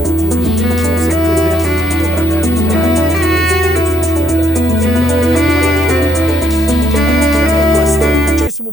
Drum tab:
SH |xxxxxxxxxxxxxxxx|xxxxxxxxxxxxxxxx|xxxxxxxxxxxxxxxx|xxxxxxxxxxxxxxxx|